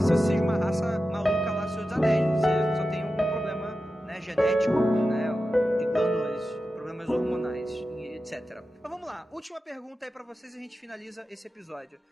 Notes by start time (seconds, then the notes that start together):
0.00 F#2 C#3 A3
0.04 E3 B3
0.09 B4
1.25 D#5
1.95 D#3 B3 C#4 F#4 A4
2.03 E5
2.43 A4 F#5
3.19 D#5
4.38 A4 C#5
4.67 B2 F#3
4.73 C#4 D#4
4.78 A3
5.54 B4
5.95 A4 D#5
7.08 B3 D#4 F#4 B4